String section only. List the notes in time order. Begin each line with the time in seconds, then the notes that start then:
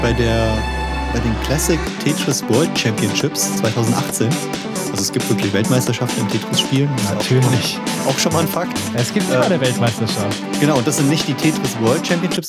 Already playing: E3 G3 C4
0.09 F#4
1.87 D3 G3 B3 G4
5.42 E3 A3 C4 A4
8.98 D3 G3 B3 G4